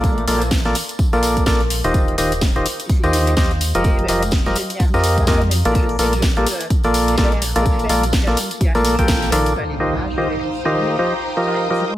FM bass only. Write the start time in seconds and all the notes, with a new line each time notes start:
Already playing: A#1
0.28 A#1
0.65 A#1
1.13 A#1
1.47 A#1
1.84 D#1
2.18 D#1
2.56 D#1
3.04 D#2
3.75 F1
4.09 F1
4.46 F1
4.94 F2
5.28 F2
5.65 A#1
5.99 A#1
6.37 A#1
6.84 A#1
7.18 A#1
7.56 A#1
7.89 A#1
8.27 A#1
8.75 A#1
8.99 A#1
9.32 A#1